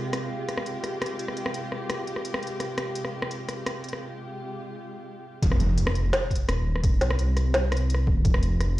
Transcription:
Already playing: C3 G#3 F4 G4
0.13 cross-stick, closed hi-hat
0.49 cross-stick, closed hi-hat
0.57 cross-stick
0.66 closed hi-hat
0.84 cross-stick, closed hi-hat
1.02 cross-stick, closed hi-hat
1.06 closed hi-hat
1.19 closed hi-hat
1.28 cross-stick
1.37 closed hi-hat
1.46 cross-stick
1.54 closed hi-hat
1.72 cross-stick
1.90 cross-stick, closed hi-hat
2.07 closed hi-hat
2.16 cross-stick
2.25 closed hi-hat
2.34 cross-stick
2.43 closed hi-hat
2.47 closed hi-hat
2.60 cross-stick, closed hi-hat
2.78 cross-stick, closed hi-hat
2.95 closed hi-hat
3.05 cross-stick
3.22 cross-stick
3.31 closed hi-hat
3.49 cross-stick, closed hi-hat
3.66 cross-stick, closed hi-hat
3.84 closed hi-hat
3.89 closed hi-hat
3.93 cross-stick
5.42 F1, kick, closed hi-hat, impact
5.52 cross-stick
5.60 closed hi-hat
5.78 closed hi-hat
5.87 cross-stick
5.95 closed hi-hat
6.13 cross-stick, snare, closed hi-hat
6.31 kick, closed hi-hat
6.36 closed hi-hat
6.48 D#1, cross-stick, closed hi-hat
6.76 cross-stick
6.84 F1, kick, closed hi-hat
7.01 C2, snare, closed hi-hat
7.10 cross-stick
7.19 closed hi-hat
7.37 cross-stick, closed hi-hat
7.54 snare, closed hi-hat
7.72 cross-stick, closed hi-hat
7.77 closed hi-hat
7.90 closed hi-hat
7.94 cross-stick
8.07 D#1, kick
8.25 F1, kick, closed hi-hat
8.34 cross-stick
8.43 closed hi-hat
8.60 cross-stick, closed hi-hat

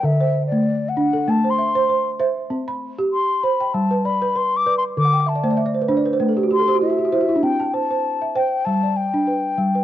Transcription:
Already playing: D5
0.03 D3 E5
0.21 C5
0.47 D5
0.52 A3
0.89 F#5
0.97 D4
1.13 A4
1.28 A3 A5
1.44 C5
1.50 C6
1.59 E5
1.75 C5
1.89 C5
2.20 C5 E5
2.50 C4
2.68 B5
2.98 G4
3.13 C6
3.43 C5 B5
3.60 G5
3.74 G3 A5
3.91 B4
4.05 D5 B5
4.22 B4
4.35 B4 C6
4.57 D6
4.66 B4 D5
4.78 C6
4.97 D3 D6
5.05 F#5
5.13 G5
5.20 F#5
5.26 E5 A5
5.35 D5
5.44 A3 C5
5.51 D5
5.57 E5
5.66 D5
5.75 C5
5.82 B4
5.89 D4 C5
5.97 D5
6.06 B4
6.13 C5
6.20 A3 B4
6.29 A4
6.37 G4
6.43 F#4
6.51 G4 C6
6.59 A4
6.68 G4 C5
6.75 F#4
6.81 E4 E5
6.90 F#4
6.99 G4
7.05 F#4
7.12 E4 C5
7.21 F#4
7.29 E4
7.36 D4
7.43 C4 G5
7.60 A5
7.74 C5 A5
7.91 C5
8.22 E5
8.35 C5 G5
8.65 G3 A5
8.83 D5
8.96 G5
9.14 D4
9.27 B4
9.58 G3
9.75 B4

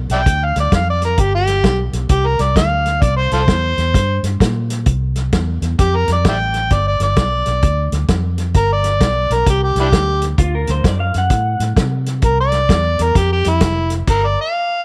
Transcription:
0.10 B1 D5 E5 G5, snare, closed hi-hat
0.26 D2, kick, closed hi-hat
0.45 F5
0.56 D2, snare, closed hi-hat
0.60 D5
0.72 F2 F5, kick, snare, closed hi-hat
0.90 D5
1.02 A#4, snare, closed hi-hat
1.17 G1 G4, kick, closed hi-hat
1.35 G4
1.47 snare, closed hi-hat
1.64 B1, kick, snare, closed hi-hat
1.93 B1, snare, closed hi-hat
2.09 C2 G4, kick, closed hi-hat
2.27 A#4
2.39 C2 D5, snare, closed hi-hat
2.55 D2 F5, kick, snare, closed hi-hat
2.86 snare, closed hi-hat
3.02 C2 D5, kick, closed hi-hat
3.17 C5
3.32 C2 F4 A4 C5, snare, closed hi-hat
3.48 E2, kick, snare, closed hi-hat
3.78 E2, snare, closed hi-hat
3.94 G2, kick, snare, closed hi-hat
4.23 G2, snare, closed hi-hat
4.40 A#2, kick, snare, closed hi-hat
4.70 snare, closed hi-hat
4.86 C2, kick, closed hi-hat
5.16 snare, closed hi-hat
5.32 E2, kick, snare, closed hi-hat
5.62 E2, snare, closed hi-hat
5.79 F2 G4, kick, snare, closed hi-hat
5.97 A#4
6.08 F2, snare, closed hi-hat
6.13 D5
6.25 A1, kick, snare, closed hi-hat
6.29 D5 E5 G5
6.54 snare, closed hi-hat
6.70 G1 D5, kick, snare, closed hi-hat
6.88 D5
7.00 G1 D5, snare, closed hi-hat
7.16 B1, kick, snare, closed hi-hat
7.46 B1, snare, closed hi-hat
7.62 D2, kick, closed hi-hat
7.92 D2, snare, closed hi-hat
8.08 F2, kick, snare, closed hi-hat
8.38 snare, closed hi-hat
8.54 G1 A#4, kick, closed hi-hat
8.73 D5
8.84 snare, closed hi-hat
9.00 B1, kick, snare, closed hi-hat
9.30 B1 A#4, snare, closed hi-hat
9.46 C2 G4, kick, snare, closed hi-hat
9.64 G4
9.75 C2, snare, closed hi-hat
9.80 D4 E4 G4
9.92 D2, kick, snare, closed hi-hat
10.22 snare, closed hi-hat
10.38 D2 F4, kick, closed hi-hat
10.55 A#4
10.67 D2 C5, snare, closed hi-hat
10.84 F#2 D5, kick, snare, closed hi-hat
11.00 F5
11.14 F#2 F#5, snare, closed hi-hat
11.30 A2, kick, snare, closed hi-hat
11.60 A2, snare, closed hi-hat
11.76 C3, kick, snare, closed hi-hat
12.06 snare, closed hi-hat
12.22 C2 A#4, kick, closed hi-hat
12.41 D5
12.52 snare, closed hi-hat
12.69 E2, kick, snare, closed hi-hat
12.99 E2 A#4, snare, closed hi-hat
13.15 F2 G4, kick, snare, closed hi-hat
13.33 G4
13.45 F2, snare, closed hi-hat
13.49 E4
13.61 F1, kick, snare, closed hi-hat
13.90 snare, closed hi-hat
14.07 G1 A#4, kick, closed hi-hat, crash
14.27 D5
14.41 F5

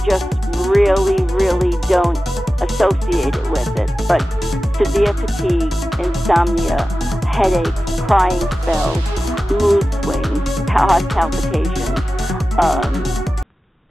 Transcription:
0.10 B1 A3 G#5, open hi-hat
0.21 D4 F#4, closed hi-hat
0.31 B3 F#4, kick, closed hi-hat
0.42 A3 F#5, closed hi-hat
0.53 B1 D4 F#4, open hi-hat
0.64 B3 F#4, closed hi-hat
0.75 B1 A3 D5, kick, closed hi-hat
0.86 D4 F#4, closed hi-hat
0.96 A1 B3 F#4, open hi-hat
1.07 A3 F#4, closed hi-hat
1.18 D4 F#5, kick, closed hi-hat
1.29 B3 B4, closed hi-hat
1.40 B1 A3 B4, open hi-hat
1.50 B1 D4 A5, closed hi-hat
1.61 B3 B4, kick, closed hi-hat
1.72 A3 B4, closed hi-hat
1.83 B1 D4 F#5, open hi-hat
1.93 B3 B4, closed hi-hat
2.04 A3 B4, kick, closed hi-hat
2.15 D4 E5, closed hi-hat
2.26 F#1 B3 B4, open hi-hat
2.37 A3 B4, closed hi-hat
2.47 B1 D4 D5, kick, closed hi-hat
2.58 B3 B4, closed hi-hat
2.69 F#1 A3 B4, open hi-hat
2.80 D4 B4, closed hi-hat
2.91 C#4 E5, kick, closed hi-hat
3.01 A3 A4, closed hi-hat
3.12 A1 E4 A4, open hi-hat
3.23 A1 C#4 G#5, closed hi-hat
3.34 A3 A4, kick, clap, closed hi-hat
3.45 E4 A4, closed hi-hat
3.55 A1 C#4 A5, open hi-hat
3.66 A3 A4, closed hi-hat, mid tom
3.77 E4 A4, kick, closed hi-hat
3.88 C#4 G#5, closed hi-hat, mid tom
3.99 A1 A3 A4, open hi-hat
4.09 E4 A4, closed hi-hat, mid tom
4.20 A1 C#4 E5, kick, clap, closed hi-hat
4.31 A3 A4, closed hi-hat
4.42 E1 E4 A4, open hi-hat
4.52 C#4 A4, closed hi-hat, mid tom
4.63 A3 C#5, kick, closed hi-hat
4.74 E4, closed hi-hat
4.85 A1 C#4 E4, open hi-hat
4.96 A1 A3 E5, closed hi-hat
5.06 E4, kick, clap, closed hi-hat
5.17 C#4 E4, closed hi-hat
5.28 A1 A3 F#5, open hi-hat
5.39 E4, closed hi-hat, mid tom
5.50 C#4 E4, kick, closed hi-hat
5.60 A3 E5, closed hi-hat
5.71 A1 E4, open hi-hat
5.82 C#4 E4, closed hi-hat
5.93 A1 A3 C#5, kick, clap, closed hi-hat
6.03 E4, clap, closed hi-hat
6.14 E1 C#4 E4, open hi-hat, mid tom
6.25 A3 E4, closed hi-hat
6.36 B3 E5, kick, closed hi-hat
6.47 G#3 E4, closed hi-hat
6.57 E1 F#3 E4, open hi-hat
6.68 E1 B3 G#5, closed hi-hat
6.79 G#3 E4, kick, clap, closed hi-hat
6.90 F#3 E4, closed hi-hat
7.01 E1 B3 G#5, open hi-hat
7.11 G#3 E4, closed hi-hat, mid tom
7.22 F#3 E4, kick, closed hi-hat
7.33 B3 G#5, closed hi-hat, mid tom
7.44 E1 G#3 E4, open hi-hat
7.55 F#3 E4, closed hi-hat, mid tom
7.65 E1 B3 E5, kick, clap, closed hi-hat
7.76 G#3 E4, closed hi-hat
7.87 D1 F#3 E4, open hi-hat
7.98 B3 E4, closed hi-hat, mid tom
8.09 G#3 B4, kick, closed hi-hat, noise sweep
8.19 F#3 E4, closed hi-hat
8.30 E1 B3 E4, open hi-hat
8.41 E1 G#3 D5, closed hi-hat
8.52 F#3 E4, kick, clap, closed hi-hat
8.63 B3 E4, closed hi-hat
8.73 E1 G#3 C#5, open hi-hat
8.84 F#3 E4, closed hi-hat, mid tom
8.95 B3 E4, kick, closed hi-hat
9.06 G#3 G#4, closed hi-hat
9.16 B1 F#3 E4, open hi-hat
9.27 B3 E4, closed hi-hat
9.38 E1 G#3 F#4, kick, clap, closed hi-hat
9.49 F#3 E4, clap, closed hi-hat
9.60 E2 B3 E4, open hi-hat, mid tom
9.70 G#3 E4, closed hi-hat
9.81 C#4 A4, kick, closed hi-hat
9.92 A3 C#4, closed hi-hat
10.03 F#1 F#3 C#4, open hi-hat
10.14 F#1 C#4 C#5, closed hi-hat
10.24 A3 C#4, kick, clap, closed hi-hat
10.35 F#3 C#4, closed hi-hat
10.46 F#1 C#4 C#5, open hi-hat
10.57 A3 C#4, closed hi-hat, mid tom
10.68 F#3 C#4, kick, closed hi-hat
10.78 C#4 C#5, closed hi-hat, mid tom
10.89 F#1 A3 C#4, open hi-hat
11.00 F#3 C#4, closed hi-hat, mid tom
11.11 F#1 C#4 A4, kick, clap, closed hi-hat
11.22 A3 C#4, closed hi-hat
11.32 E1 F#3 C#4, open hi-hat
11.43 C#4, closed hi-hat, mid tom
11.54 A3 C#5, kick, closed hi-hat
11.65 F#3 F#4, closed hi-hat
11.76 F#1 C#4 F#4, open hi-hat
11.86 F#1 A3 E5, closed hi-hat
11.97 F#3 F#4, kick, clap, closed hi-hat
12.08 C#4 F#4, closed hi-hat
12.19 F#1 A3 F#5, open hi-hat
12.29 F#3 F#4, closed hi-hat, mid tom
12.40 C#4 F#4, kick, closed hi-hat
12.51 A3 E5, closed hi-hat
12.62 F#1 F#3 F#4, open hi-hat
12.73 C#4 F#4, closed hi-hat
12.83 F#1 A3 C#5, kick, clap, closed hi-hat
12.94 F#3 F#4, clap, closed hi-hat
13.05 E1 C#4 F#4, open hi-hat, mid tom
13.16 A3 F#4, closed hi-hat
13.26 F#3 D5, kick, closed hi-hat
13.37 D4 F#4, closed hi-hat

